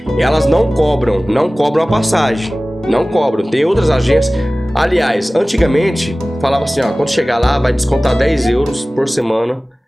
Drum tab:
RD |------|------|------|x-x-x-|
SD |------|------|------|----r-|
BD |------|------|------|o-----|

RD |x-x-x-|
SD |----r-|
BD |o-----|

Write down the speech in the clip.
elas não cobram, não cobram a passagem. Não cobram. Tem outras agências. Aliás, antigamente, falava assim: ó, quando chegar lá, vai descontar 10 euros por semana